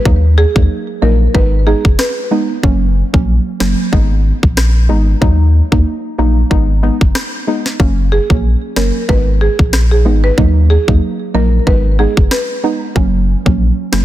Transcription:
0.05 D#2 F#3 A#3 D#4, kick
0.38 G#4
0.55 D#2 F#3 A#3 D#4, kick
1.02 A#1 F#3 A#3 D#4 A#4
1.34 G#1 G#3 B3 D#4 B4, kick
1.66 G#3 B3 D#4 G#4
1.85 F#1, kick
1.99 B4, cross-stick, snare
2.31 G#3 B3 D#4
2.63 F#1 F#3 A#3 C#4, kick
3.13 A#1 F#3 A#3 C#4, kick
3.60 F#1 F#3 A#3 C#4, cross-stick, snare
3.92 G#1 G#3 B3 D#4, kick
4.43 A#1, kick
4.57 cross-stick, snare
4.89 G#1 G#3 B3 D#4
5.21 D#2 F#3 A#3 D#4, kick
5.72 D#2 F#3 A#3 D#4, kick
6.18 A#1 F#3 A#3 D#4
6.50 G#1 G#3 B3 D#4, kick
6.83 G#3 B3 D#4
7.01 F#1, kick
7.15 cross-stick, snare
7.47 G#3 B3 D#4
7.66 snare
7.80 F#1 F#3 A#3 C#4, kick
8.12 G#4
8.30 A#1 F#3 A#3 C#4, kick
8.76 F#1 F#3 A#3 C#4 A#4, cross-stick, snare
9.09 G#1 G#3 B3 D#4 B4, kick
9.41 G#4
9.59 A#1, kick
9.73 cross-stick, snare
9.91 G#4
10.05 G#1 G#3 B3 D#4
10.24 B4
10.38 D#2 F#3 A#3 D#4, kick
10.70 G#4
10.88 D#2 F#3 A#3 D#4, kick
11.34 A#1 F#3 A#3 D#4 A#4
11.67 G#1 G#3 B3 D#4 B4, kick
11.99 G#3 B3 D#4 G#4
12.17 F#1, kick
12.31 B4, cross-stick, snare
12.63 G#3 B3 D#4
12.95 F#1 F#3 A#3 C#4, kick
13.46 A#1 F#3 A#3 C#4, kick
13.92 F#1 F#3 A#3 C#4, cross-stick, snare

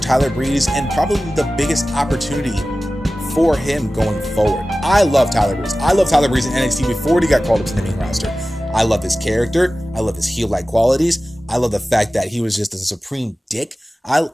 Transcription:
Already playing: A1 E2 E3 G3 A3 G4 C5
0.18 E2 E3 G3 A3 G4 C5, kick, snare, closed hi-hat
0.23 C5
0.44 E1 E2 E3 G3 A3 G4 C5, snare, closed hi-hat
0.67 F1 F3 G3 G#3 F4 C5 G#5, kick, closed hi-hat
0.81 F1
0.89 G5, closed hi-hat
1.15 G#1 F3 G3 G#3 F4 C5, kick, snare, closed hi-hat
1.38 A#1 A#2 F3 A#3 D4 F5, closed hi-hat
1.42 F4 A#4
1.61 A#2 F3 D5, kick, closed hi-hat
1.65 A#3 D4 F4 A#4
1.87 G1, closed hi-hat
2.08 A#2 F3 A#3 C5, kick, snare, closed hi-hat
2.12 D4 F4 A#4
2.32 A1 A#2 F3 A#3 D4 F4 B4, closed hi-hat
2.36 A#4
2.57 G1 G3 A3 D4 G4 B4, kick, closed hi-hat
2.70 G1
2.82 closed hi-hat
3.05 G1 G3 A3 D4 G4 B4, kick, snare, closed hi-hat
3.29 G3 A3 D4 G4 B4, closed hi-hat
3.41 F1, snare
3.53 E1 E2 E3 G3 A3 G4 C5, kick, closed hi-hat
3.76 A1, closed hi-hat
3.98 E2 E3 G3 A3 G4 C5, kick, closed hi-hat
4.02 snare
4.22 E1 E2 E3 G3 A3 G4 C5, closed hi-hat
4.45 F1 F3 G3 G#3 F4 C5 G#5, kick, closed hi-hat
4.58 F1
4.69 G5, closed hi-hat
4.91 F2 F3 G3 G#3 F4 C5, kick, closed hi-hat
5.17 A#1 A#2 F3 A#3 D4 F4 A#4 F5, closed hi-hat
5.40 A#2 F3 A#3 D4 F4 A#4 E5, kick, closed hi-hat
5.64 G1 D5, closed hi-hat
5.87 A#2 F3 A#3 D4 F4 A#4, kick, closed hi-hat
6.11 G#1 A#2 F3 A#3 D4 F4 A#4 B4, closed hi-hat
6.35 G1 G3 A3 D4 G4 B4, kick, closed hi-hat
6.48 G1
6.59 D5, closed hi-hat
6.81 G1 G3 A3 D4 G4 B4, kick, closed hi-hat
7.06 G3 A3 D4 G4 B4, closed hi-hat
7.19 F1
7.27 E1 E2 E3 A3 C5, kick
7.31 G3 G4 C5, high tom
7.44 snare
7.54 A1, snare
7.66 snare
7.76 E2 E3 G3 A3 G4 C5, kick, mid tom
7.89 mid tom
8.01 B1 E2 E3 G3 A3 G4 C5, kick
8.13 floor tom
8.24 C2 C3 E3 G3 C4 E4 C5 E5, kick, ride

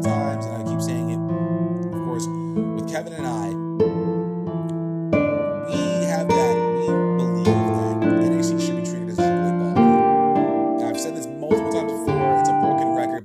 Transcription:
0.04 A2 C#5
0.66 E3
1.29 F3
1.92 E3
2.56 A3
3.18 E3
3.80 F3 A4
4.47 E3
5.13 D3 D4 D5
5.72 F3 C4 D4
6.29 D4 A#4
6.87 F3 D4
7.45 A2 F4 A4
8.02 F3 D4 E4
8.59 D4
9.18 F3 C4 D4 F4
9.75 D3 A#3 G4
10.35 A#3 D4 E4
10.94 C4
11.50 A#3 E4 A4
12.07 D3 A#3 G4
12.62 A#3 E4

